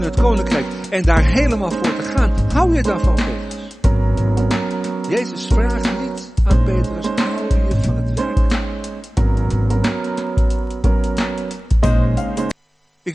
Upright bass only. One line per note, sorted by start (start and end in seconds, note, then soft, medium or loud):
1.17 1.47 A#1 loud
2.37 2.49 G#1 medium
2.51 2.80 A#1 medium
3.84 4.13 G#1 loud
4.17 4.47 G#1 loud
6.51 6.80 A#1 loud
7.71 7.83 G#1 medium
7.84 8.13 A#1 medium
9.17 9.47 G#1 loud
9.51 9.80 G#1 loud
11.84 12.13 A#1 loud